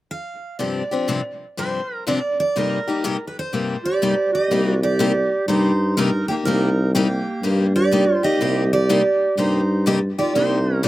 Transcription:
0.11 steel-string acoustic guitar F5
0.59 steel-string acoustic guitar G2 C3 F3 C4 D4 G4 D5
0.91 steel-string acoustic guitar F3 C4 D4 G4
1.08 steel-string acoustic guitar G2 C3 F3 C4 D4 G4
1.57 steel-string acoustic guitar G2 C3 F3 C4 D4 G4 C5
2.07 steel-string acoustic guitar G2 C3 F3 C4 D4 G4 D5
2.40 steel-string acoustic guitar D5
2.56 steel-string acoustic guitar G2 C3 G3 A#3 D#4 G4 A#4
2.88 steel-string acoustic guitar G3 A#3 D#4 G4
3.04 steel-string acoustic guitar G2 C3 G3 A#3 D#4 G4
3.27 steel-string acoustic guitar B4
3.39 steel-string acoustic guitar C5
3.53 steel-string acoustic guitar G2 C3 G3 A#3 D#4 G4
3.84 clarinet G4, steel-string acoustic guitar D5
4.02 steel-string acoustic guitar G2 C3 G3 A#3 D#4 G4
4.33 clarinet G4, steel-string acoustic guitar D#5
4.50 tuba C2, steel-string acoustic guitar C3 G3 A#3 D#4 G4
4.67 clarinet F#4
4.72 steel-string acoustic guitar D5
4.82 clarinet G4, steel-string acoustic guitar D5
4.99 steel-string acoustic guitar C3 G3 A#3 D#4 G4
5.47 tuba G2, steel-string acoustic guitar C3 G3 A#3 D#4 G4 C5, clarinet D#4
5.97 steel-string acoustic guitar C3 G3 A#3 D#4 G4 A#4, clarinet D#4
6.28 clarinet A#3, steel-string acoustic guitar A#3 D#4 G4
6.44 tuba C2, steel-string acoustic guitar C3 G3 A#3 D#4 G4 A#4, clarinet D#4
6.95 steel-string acoustic guitar C3 G3 A#3 D#4 G4, clarinet A#3
7.42 tuba G2, steel-string acoustic guitar C3 G3 A#3 D#4 G4
7.76 clarinet G4, steel-string acoustic guitar D5
7.91 steel-string acoustic guitar C3 G3 A#3 D#4 G4
8.23 steel-string acoustic guitar A#3 D#4 G4 D#5, clarinet G4
8.39 tuba C2, steel-string acoustic guitar C3 G3 A#3 D#4 G4
8.73 clarinet G4, steel-string acoustic guitar D5
8.89 steel-string acoustic guitar C3 G3 A#3 D#4 G4
9.37 tuba G2, steel-string acoustic guitar C3 G3 A#3 D#4 G4 C5, clarinet D#4
9.86 steel-string acoustic guitar C3 G3 A#3 D#4 G4 D#5, clarinet G4
10.18 steel-string acoustic guitar A#3 D#4 G4 D5, clarinet F4
10.34 tuba C2, steel-string acoustic guitar C3 G3 A#3 D#4 G4 C5, clarinet D#4
10.83 steel-string acoustic guitar C3 G3 A#3 D#4 G4 D#5

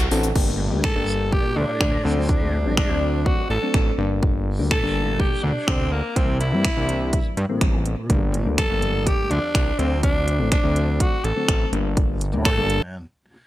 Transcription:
0.11 analog synth bass A1, synth keys C4 D4 F#4 A4, open hi-hat, shaker
0.23 shaker
0.35 analog synth bass G1, synth keys G3 A#3 D4 G4, kick, crash
0.71 analog synth bass D2, synth keys G3 A#3 D4 G4
0.84 alto saxophone A4, finger snap, kick
0.96 analog synth bass G1, synth keys G3 A#3 D4 G4
1.32 alto saxophone G4, kick
1.56 analog synth bass D2, alto saxophone D4
1.81 analog synth bass D2, finger snap, kick
2.05 analog synth bass D2, synth keys F#3 A3 C4 D4, alto saxophone C4
2.29 alto saxophone D4, kick
2.65 analog synth bass A1, synth keys F#3 A3 C4 D4
2.77 alto saxophone D4, finger snap, kick
2.89 analog synth bass D2, synth keys F#3 A3 C4 D4
3.26 alto saxophone F#4, kick
3.50 analog synth bass A1, alto saxophone A4
3.62 synth keys F#3 A3 C4 D4
3.74 analog synth bass A1, finger snap, kick
3.98 analog synth bass G1, synth keys D3 G3 A#3 D4
4.23 kick
4.59 analog synth bass D2, synth keys D3 G3 A#3 D4
4.71 alto saxophone A4, finger snap, kick
4.83 analog synth bass G1, synth keys D3 G3 A#3 D4
5.20 alto saxophone G4, kick
5.44 analog synth bass D2, alto saxophone D4
5.68 analog synth bass D2, alto saxophone C4, finger snap, kick
5.92 alto saxophone A#3
6.16 analog synth bass C2, synth keys E3 G3 A#3 C4, alto saxophone C4, kick, closed hi-hat
6.41 alto saxophone E4, closed hi-hat
6.52 analog synth bass G2, synth keys E3 G3 A#3 C4
6.65 finger snap, kick, closed hi-hat
6.77 analog synth bass C2, synth keys E3 G3 A#3 D4
6.89 closed hi-hat
7.13 kick, closed hi-hat
7.37 analog synth bass G2, closed hi-hat
7.49 synth keys E3 G3 A#3 C4
7.61 analog synth bass A1, finger snap, kick, closed hi-hat
7.86 closed hi-hat
8.09 analog synth bass G1, synth keys D3 G3 A#3 D4, kick, closed hi-hat
8.34 closed hi-hat
8.46 analog synth bass D2, synth keys D3 G3 A#3 D4
8.58 alto saxophone A4, finger snap, kick, closed hi-hat
8.70 analog synth bass G1, synth keys D3 G3 A#3 D4
8.82 closed hi-hat
9.06 alto saxophone G4, kick, closed hi-hat
9.31 analog synth bass D2, alto saxophone D4, closed hi-hat
9.55 analog synth bass C2, finger snap, kick, closed hi-hat
9.79 analog synth bass D2, synth keys D3 F#3 A3 C4, alto saxophone C4, closed hi-hat
10.03 alto saxophone D4, kick, closed hi-hat
10.28 closed hi-hat
10.39 analog synth bass A1, synth keys D3 F#3 A3 C4
10.52 alto saxophone D4, finger snap, kick, closed hi-hat
10.63 analog synth bass D2, synth keys D3 F#3 A3 C4
10.76 closed hi-hat
11.00 alto saxophone F#4, kick, closed hi-hat
11.24 analog synth bass A1, alto saxophone A4, closed hi-hat
11.36 synth keys D3 F#3 A3 C4
11.48 analog synth bass A1, finger snap, kick, closed hi-hat
11.72 analog synth bass G1, synth keys D3 G3 A#3 D4, closed hi-hat
11.97 kick, closed hi-hat
12.21 closed hi-hat
12.33 analog synth bass D2, synth keys D3 G3 A#3 D4
12.45 alto saxophone A4, finger snap, kick, closed hi-hat
12.57 analog synth bass G1, synth keys D3 G3 A#3 D4
12.70 closed hi-hat

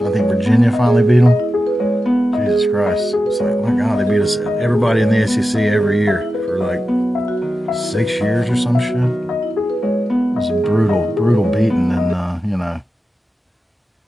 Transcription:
Already playing: harp G#3 B3
0.05 marimba B4
0.19 harp G#3, grand piano C#5
0.46 harp B3
0.73 grand piano D#5
0.86 marimba G#4
1.26 grand piano D#5
1.40 marimba E4
1.54 grand piano G#4
1.66 marimba B4
1.80 harp G#3, grand piano C#5
2.05 harp B3
2.33 grand piano D#5
2.46 marimba G#4
2.86 grand piano D#5
3.00 marimba F#4
3.13 grand piano G#4
3.26 marimba B4
3.39 harp G#3, grand piano C#5
3.67 harp B3
3.94 grand piano D#5
4.07 marimba G#4
4.21 harp D#3
4.46 grand piano D#5
4.60 marimba F#4
4.74 grand piano G#4
4.87 marimba B4
5.00 harp G#3, grand piano C#5
5.27 harp B3
5.55 grand piano D#5
5.67 marimba G#4
5.81 harp D#3
6.07 grand piano E5
6.21 marimba E4
6.34 grand piano B4
6.48 marimba B4
6.61 harp F#3, grand piano D#5
6.88 harp B3
7.15 grand piano E5
7.28 marimba F#4
7.42 harp D#3
7.68 grand piano E5
7.82 marimba E4
7.95 grand piano B4
8.09 marimba B4
8.21 harp F#3, grand piano D#5
8.49 harp B3
8.75 grand piano E5
8.89 marimba F#4
9.02 harp D#3
9.29 grand piano D#5
9.43 marimba E4
9.56 grand piano G#4
9.70 marimba B4
9.82 harp G#3, grand piano C#5
10.10 harp B3
10.36 grand piano D#5
10.50 marimba G#4
10.64 harp D#3
10.89 grand piano D#5
11.03 marimba E4
11.16 grand piano G#4
11.30 marimba B4
11.44 harp G#3, grand piano C#5
11.70 harp B3
11.97 grand piano D#5
12.10 marimba G#4

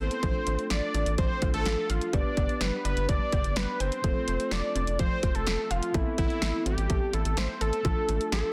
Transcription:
0.00 tine electric piano B3 C4 E4 A4, synth arpeggio sound A4, analog synth lead C5
0.11 closed hi-hat
0.23 analog synth bass A1, synth arpeggio sound F3, tine electric piano A3 D4 F4 A4, kick, closed hi-hat
0.47 analog synth bass A1, synth arpeggio sound A3, closed hi-hat
0.59 closed hi-hat
0.70 analog synth bass A1, synth arpeggio sound F3, analog synth lead D5, snare, closed hi-hat
0.94 analog synth bass A1, synth arpeggio sound D4, closed hi-hat
1.06 analog synth bass A1, closed hi-hat
1.18 analog synth bass A1, synth arpeggio sound F3, analog synth lead C5, kick, closed hi-hat
1.42 analog synth bass A1, tine electric piano A3 D4 F4 A4, synth arpeggio sound F4, kick, closed hi-hat
1.54 analog synth bass A1, analog synth lead A4, closed hi-hat
1.66 analog synth bass A1, synth arpeggio sound F3, snare, closed hi-hat
1.90 analog synth bass A1, analog synth lead F4, synth arpeggio sound F5, closed hi-hat
2.01 closed hi-hat
2.13 analog synth bass G1, synth arpeggio sound G3, tine electric piano B3 D4 G4 B4, analog synth lead D5, kick, closed hi-hat
2.37 analog synth bass G1, synth arpeggio sound B3, kick, closed hi-hat
2.49 closed hi-hat
2.61 analog synth bass G1, synth arpeggio sound G3, analog synth lead B4, snare, closed hi-hat
2.85 analog synth bass G1, synth arpeggio sound D4, analog synth lead B4, closed hi-hat
2.97 analog synth bass G1, closed hi-hat
3.09 analog synth bass G1, synth arpeggio sound G3, analog synth lead D5, kick, closed hi-hat
3.32 analog synth bass G1, synth arpeggio sound G4, kick, closed hi-hat
3.44 analog synth bass G1, closed hi-hat
3.56 analog synth bass G1, synth arpeggio sound G3, analog synth lead B4, snare, closed hi-hat
3.80 analog synth bass G1, analog synth lead C5, synth arpeggio sound G5, closed hi-hat
3.92 closed hi-hat
4.04 analog synth bass F1, synth arpeggio sound F3, tine electric piano A3 C4 F4 A4, kick, closed hi-hat
4.28 analog synth bass F1, synth arpeggio sound A3, closed hi-hat
4.40 closed hi-hat
4.51 analog synth bass F1, synth arpeggio sound F3, analog synth lead D5, snare, closed hi-hat
4.75 analog synth bass F1, synth arpeggio sound C4, closed hi-hat
4.87 analog synth bass F1, closed hi-hat
4.99 analog synth bass F1, synth arpeggio sound F3, analog synth lead C5, kick, closed hi-hat
5.23 analog synth bass F1, synth arpeggio sound F4, kick, closed hi-hat
5.35 analog synth bass F1, analog synth lead A4, closed hi-hat
5.47 analog synth bass F1, synth arpeggio sound F3, snare, closed hi-hat
5.71 analog synth bass F1, analog synth lead F4, synth arpeggio sound F5, closed hi-hat
5.83 closed hi-hat
5.94 analog synth bass A1, synth arpeggio sound A3, tine electric piano B3 C4 E4 A4, analog synth lead E4, kick, closed hi-hat
6.18 analog synth bass A1, synth arpeggio sound B3, analog synth lead E4, kick, closed hi-hat
6.30 closed hi-hat
6.42 analog synth bass A1, synth arpeggio sound A3, snare, closed hi-hat
6.66 analog synth bass A1, synth arpeggio sound C4, analog synth lead G4, closed hi-hat
6.78 analog synth bass A1, closed hi-hat
6.90 analog synth bass A1, synth arpeggio sound A3, kick, closed hi-hat
7.13 analog synth bass A1, synth arpeggio sound E4, analog synth lead A4, closed hi-hat
7.25 analog synth bass A1, closed hi-hat
7.37 analog synth bass A1, synth arpeggio sound A3, analog synth lead C5, snare, closed hi-hat
7.61 analog synth bass A1, synth arpeggio sound A4, analog synth lead A4, closed hi-hat
7.73 closed hi-hat
7.85 analog synth bass A1, synth arpeggio sound F3, tine electric piano A3 D4 F4 A4, kick, closed hi-hat
8.09 analog synth bass A1, synth arpeggio sound A3, closed hi-hat
8.21 closed hi-hat
8.32 analog synth bass A1, synth arpeggio sound F3, analog synth lead A4, snare, closed hi-hat

